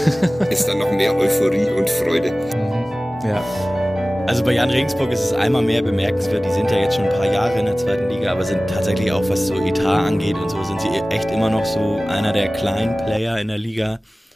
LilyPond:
<<
  \new Staff \with { instrumentName = "Alto flute" } { \time 4/4 \key b \minor \tempo 4 = 73 b'2.~ b'8 r8 | d''4 cis''4 b'8 a'8 b'4~ | b'2 cis''4 b'8 a'8~ | a'8 r8 cis''2 cis''4 | }
  \new Staff \with { instrumentName = "Harp" } { \time 4/4 \key b \minor <b' d'' e'' fis'' g'' a''>8 <d'' fis''>16 <fis'' a''>16 <e'' g''>16 <cis'' e''>16 <b' d''>8 <b' e''>16 <b' d''>16 <cis'' e''>16 <d'' fis''>16 <e'' g''>16 <g'' b''>16 <fis'' a''>8 | <fis'' b''>16 <fis'' a''>16 <d'' fis''>16 <e'' g''>8. <fis'' a''>16 <d'' fis''>16 <b' e''>4. <d'' fis''>16 <fis'' a''>16 | <e'' g''>16 <d'' fis''>16 <cis'' e''>16 <e'' g''>16 <b' fis''>8 <b' d''>8 <cis'' e''>16 <b' d''>16 <a' cis''>4 <e'' a''>8~ | <e'' a''>8 <a'' cis'''>16 <g'' b''>16 <e'' a''>8 <e'' g''>8 <e'' a''>8 <e'' g''>16 <cis'' e''>16 <d'' fis''>8 <e'' g''>8 | }
  \new Staff \with { instrumentName = "Harp" } { \time 4/4 \key b \minor <e, a b d' g' a'>16 b,16 a16 b16 d'16 fis'16 a'16 fis'16 a'16 d'16 b16 a16 b,16 a16 b,16 a16 | b,,16 fis,16 a16 b16 d'16 fis'16 a'16 fis'16 a'16 d'16 b16 a16 fis,16 a16 fis,16 a16 | e,16 b,16 g16 b16 e'16 fis'16 g'16 fis'16 b,,16 fis,16 fis16 b16 d'16 fis'16 d'16 fis'16 | a,,16 e,16 g16 b16 cis'16 a'16 g'16 b'16 g'16 cis'16 b16 g16 e,16 g16 e,16 g16 | }
>>